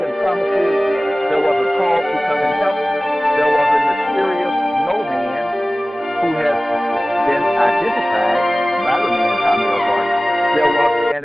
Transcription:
Already playing: G2 A#3 D4 G4 D5
0.47 D#5
0.99 G3 C5 F5
2.00 F#2 A3 D4 A4 D5 F#5
2.51 G5
3.02 G2 C4 D5 A5
3.54 F5
4.03 A#3 C4 D4 G5
4.52 A#3
5.02 A2 F4 D5
5.50 G4
5.99 A#2 A#3 D4 F4 D5 F5
6.48 G5
6.97 F3 A5
7.45 G3
7.90 A2 F3 C4 A#5
8.38 C6
8.85 A#2 F3 D4 F4 F5 D6
9.34 G3
9.80 G3 A#5
10.28 F3
10.75 D3 F4 A#4 F5

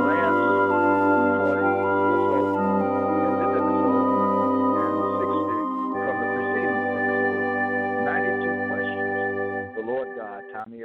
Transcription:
Already playing: G2 D4 F5 B5
0.07 D4
0.29 F4
0.50 G4
0.71 F4 A5
0.95 D4
1.17 B3
1.39 D4
1.61 F4 G5
1.84 G4 B5
2.08 F4
2.34 D4
2.54 G3 C4 D#5 A5
2.81 C4 G5
3.08 D#4
3.35 G4
3.59 D#4 A5
3.87 C4 B5
4.16 G3
4.44 C4
4.72 D#4 C6
5.03 G4
5.34 D#4
5.65 C4
5.93 G2 B3 G4 D5 G5

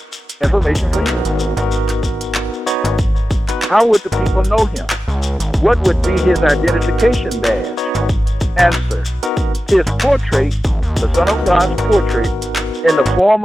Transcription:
0.12 shekere
0.29 closed hi-hat, shekere
0.43 G#1, kick, shekere
0.61 D#2, shekere
0.75 kick, shekere
0.93 B3 D#4 F#4 A#4, cross-stick, closed hi-hat, shekere
1.07 clap, shekere
1.25 G#1, closed hi-hat, shekere
1.39 shekere
1.57 G#1 B3 D#4 F#4 A#4, closed hi-hat, shekere
1.71 shekere
1.89 clap, closed hi-hat, shekere
2.03 kick, shekere
2.21 closed hi-hat, shekere
2.35 clap, shekere
2.53 shekere
2.66 B3 D#4 F#4 C#5, shekere
2.84 G#1, closed hi-hat, shekere
2.98 kick, shekere
3.16 shekere
3.31 kick, shekere
3.48 B3 D#4 F#4 B4, cross-stick, clap, closed hi-hat, shekere
3.62 clap, shekere
3.80 closed hi-hat, shekere
3.94 shekere
4.12 G#1 B3 D#4 F#4 A#4, closed hi-hat, shekere
4.26 kick, shekere
4.44 closed hi-hat, shekere
4.58 kick, shekere
4.76 closed hi-hat, shekere
4.90 clap, shekere
5.08 C#2, shekere
5.22 shekere
5.40 G#1, closed hi-hat, shekere
5.54 kick, shekere
5.72 D#2, shekere
5.85 kick, shekere
6.03 B3 D#4 F#4 A#4, cross-stick, closed hi-hat, shekere
6.15 D2, shekere
6.35 G#1, closed hi-hat, shekere
6.49 shekere
6.67 G#1 B3 D#4 F#4 A#4, closed hi-hat, shekere
6.81 shekere
6.99 clap, closed hi-hat, shekere
7.13 kick, shekere
7.31 closed hi-hat, shekere
7.45 clap, shekere
7.64 shekere
7.77 B3 D#4 F#4 C#5, shekere
7.95 G#1, closed hi-hat, shekere
8.09 kick, shekere
8.27 closed hi-hat, shekere
8.41 kick, shekere
8.59 B1 B3 D#4 F#4 B4, cross-stick, clap, closed hi-hat, shekere
8.73 clap, shekere
8.91 closed hi-hat, shekere
9.05 shekere
9.23 B3 D#4 F#4 A#4, closed hi-hat, shekere
9.37 kick, shekere
9.55 closed hi-hat, shekere
9.68 kick, shekere
9.87 G#1, closed hi-hat, shekere
10.00 clap, shekere
10.18 shekere
10.32 G#1, shekere
10.51 shekere
10.64 G#1, kick, shekere
10.82 D#2, shekere
10.96 kick, shekere
11.14 B3 D#4 F#4 A#4, cross-stick, closed hi-hat, shekere
11.25 D2, clap
11.29 shekere
11.46 G#1, closed hi-hat, shekere
11.60 shekere
11.78 G#1 B3 D#4 F#4 A#4, closed hi-hat, shekere
11.92 shekere
12.10 clap, shekere
12.24 kick, shekere
12.42 closed hi-hat, shekere
12.56 clap, shekere
12.74 shekere
12.88 B3 D#4 F#4 C#5, shekere
13.06 G#1, closed hi-hat, shekere

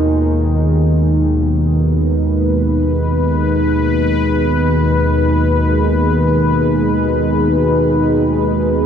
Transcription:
Already playing: D#2 B2 D#3 G#3 D#4 F4
1.48 B4

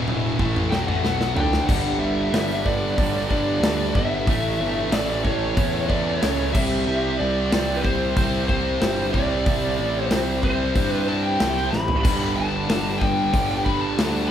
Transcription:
Already playing: E1 E2 B2 E3 E4 A4 E5
0.08 mid tom
0.38 A1 A2 E3 A3, kick
0.56 mid tom
0.70 B1 B2 F#3 G5, snare
0.87 A1 A2 E3 F#5, mid tom
1.02 B1 B2 F#3 B3, snare
1.21 snare
1.35 D2 D3 A3 D4 G5, floor tom
1.53 snare
1.66 G1 G2 D3 G3 B3 D4 G4 D5 F#5 B5, kick, crash
1.99 G1 E5
2.31 G1 G2 D3 G3 B3 D4, snare, open hi-hat
2.50 snare
2.64 G2 D3 G3 B3 D4 D5, kick
2.95 G1 G2 D3 G3 B3 D4, kick, open hi-hat
3.16 snare
3.29 G2 D3 G3 D5, kick
3.60 D2 G2 D3 G3 B3 D4, snare, open hi-hat
3.93 G1 G2 D3 G3 B3 D4 E5, kick
4.25 A1 A2 E3 A3 C#4 E4 A4 E5 C#6, kick, open hi-hat
4.60 G1
4.90 A1 A2 E3 A3 C#4 E4 D5, snare, open hi-hat
5.09 snare
5.23 A2 E3 A3 C#4 E4 C#5, kick
5.55 E2 A2 E3 A3 C#4 E4, kick, open hi-hat
5.88 A2 E3 A3 D5, kick
6.05 D5
6.16 C#5
6.21 C#2 A2 E3 A3 C#4 E4, snare, open hi-hat
6.53 C2 C3 G3 C4 E4 G4 C5 E5, kick, crash
6.58 C4
6.85 C2 C3 G3 C4 E4
7.19 C2 D5
7.51 C2 C3 G3 C4 E4, snare, open hi-hat
7.76 B4
7.83 C3 G3 C4 E4 C5, kick
8.16 C2 C3 G3 C4 E4 C5, kick, open hi-hat
8.48 C3 G3 C4 C5, kick
8.81 G1 C3 G3 C4 E4, snare, open hi-hat
9.13 C2 C3 G3 C4 E4 D5, kick
9.46 C2 C3 G3 C4 E4, kick, open hi-hat
9.79 A1
10.04 C5
10.11 C2 C3 G3 C4 E4, snare, open hi-hat
10.42 C3 G3 C4 E4 C5, kick
10.75 G2 C3 G3 C4 E4, kick, open hi-hat
10.91 B4
11.07 G3 C4 A5
11.12 C3
11.22 G5
11.39 C2 C3 G3 C4 E4, snare, open hi-hat
11.70 A1 C3 G3 C4 E4 B5, snare
11.88 floor tom
12.03 G1 G2 D3 G3 B3 D4 D5 B5, kick, open hi-hat, crash
12.36 G1 A5
12.69 G1 G2 D3 G3 B3 D4, snare, open hi-hat
12.98 G2 D3 G3 G5, kick
13.02 B3 D4
13.34 G1 G2 D3 G3 B3 D4, kick, open hi-hat
13.50 snare
13.65 G2 D3 G3 B5, kick
13.81 A5
13.98 D2 G2 D3 G3 B3 D4, snare, open hi-hat

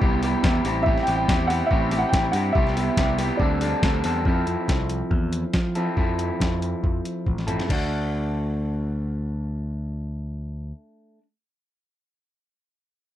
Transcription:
Already playing: E5
0.01 C2 G3 B3 E4 G4, kick
0.23 G3 B3 E4 G4, open hi-hat
0.43 E2 G3 B3 E4 G4, kick, snare
0.65 A1 C4 E4 G4, open hi-hat
0.83 C4 E5, kick
0.87 E4 G4
0.98 snare
1.03 G5, open hi-hat
1.08 A1 C4 E4 G4
1.16 G5
1.28 E2 C4 E4 G4, kick, snare
1.47 C4 E4 G4 F#5, open hi-hat
1.66 E5
1.71 A1 C4 E4 G4, kick
1.91 C4 E4 G4, open hi-hat
1.99 F#5
2.09 A1 C4 E4 G5, kick
2.13 G4, snare
2.32 G2 C4 E4 G4 F#5, open hi-hat
2.53 C2 G3 B3 E4 G4 E5, kick
2.67 snare
2.76 G3 B3 E4 G4, open hi-hat
2.97 C2 G3 B3 E4 G4, kick, snare
3.18 G3 B3 E4 G4, open hi-hat
3.37 D2 G3 C4 D4 A4 D5, kick
3.61 G3 C4 D4 A4, open hi-hat
3.82 D2 G3 C4 D4 A4, kick, snare
4.04 E2 G3 C4 D4 A4, open hi-hat
4.25 F2 F3 C4 E4 A4, kick
4.47 F2, closed hi-hat
4.68 C2, kick, snare
4.89 closed hi-hat
5.11 E2, kick
5.33 closed hi-hat
5.54 F3, kick, snare
5.75 F3 C4 E4 A4, closed hi-hat
5.96 F2 F3 C4 E4 A4, kick
6.19 closed hi-hat
6.40 F2, kick, snare
6.62 closed hi-hat
6.83 F2, kick
7.05 closed hi-hat
7.26 A1, kick
7.38 snare
7.47 F3 C4 E4 A4, closed hi-hat, mid tom
7.60 snare
7.68 D2 A3 D4, kick, crash
7.72 F#4

